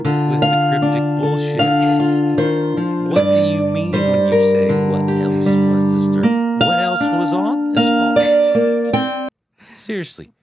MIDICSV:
0, 0, Header, 1, 2, 480
1, 0, Start_track
1, 0, Tempo, 775194
1, 23, Time_signature, 4, 2, 24, 8
1, 5750, End_track
2, 0, Start_track
2, 0, Title_t, "Steel-string acoustic guitar"
2, 0, Program_c, 0, 25
2, 28, Note_on_c, 0, 50, 73
2, 32, Note_on_c, 0, 65, 45
2, 260, Note_on_c, 0, 77, 105
2, 509, Note_on_c, 0, 62, 61
2, 761, Note_on_c, 0, 69, 46
2, 978, Note_off_c, 0, 77, 0
2, 985, Note_on_c, 0, 77, 99
2, 989, Note_off_c, 0, 50, 0
2, 997, Note_on_c, 0, 50, 62
2, 1229, Note_off_c, 0, 65, 0
2, 1236, Note_on_c, 0, 65, 48
2, 1469, Note_off_c, 0, 50, 0
2, 1471, Note_off_c, 0, 69, 0
2, 1471, Note_on_c, 0, 51, 64
2, 1473, Note_on_c, 0, 72, 84
2, 1711, Note_off_c, 0, 51, 0
2, 1715, Note_on_c, 0, 53, 60
2, 1923, Note_off_c, 0, 65, 0
2, 1947, Note_off_c, 0, 77, 0
2, 1950, Note_off_c, 0, 72, 0
2, 1952, Note_off_c, 0, 53, 0
2, 1954, Note_on_c, 0, 43, 77
2, 1957, Note_on_c, 0, 74, 93
2, 2429, Note_off_c, 0, 62, 0
2, 2431, Note_on_c, 0, 55, 62
2, 2437, Note_on_c, 0, 72, 88
2, 2670, Note_off_c, 0, 72, 0
2, 2672, Note_on_c, 0, 70, 77
2, 2905, Note_on_c, 0, 50, 61
2, 2907, Note_off_c, 0, 74, 0
2, 3146, Note_on_c, 0, 67, 51
2, 3374, Note_off_c, 0, 55, 0
2, 3381, Note_on_c, 0, 55, 65
2, 3833, Note_off_c, 0, 67, 0
2, 3856, Note_off_c, 0, 50, 0
2, 3859, Note_on_c, 0, 58, 78
2, 3860, Note_off_c, 0, 55, 0
2, 3862, Note_off_c, 0, 43, 0
2, 3863, Note_off_c, 0, 70, 0
2, 4091, Note_on_c, 0, 77, 121
2, 4337, Note_on_c, 0, 62, 64
2, 4801, Note_off_c, 0, 77, 0
2, 4805, Note_off_c, 0, 58, 0
2, 4808, Note_on_c, 0, 77, 97
2, 4812, Note_on_c, 0, 58, 65
2, 5053, Note_on_c, 0, 74, 91
2, 5284, Note_off_c, 0, 58, 0
2, 5289, Note_off_c, 0, 62, 0
2, 5292, Note_on_c, 0, 58, 65
2, 5529, Note_off_c, 0, 58, 0
2, 5529, Note_off_c, 0, 77, 0
2, 5532, Note_on_c, 0, 60, 64
2, 5532, Note_on_c, 0, 79, 109
2, 5750, Note_off_c, 0, 60, 0
2, 5750, Note_off_c, 0, 74, 0
2, 5750, Note_off_c, 0, 79, 0
2, 5750, End_track
0, 0, End_of_file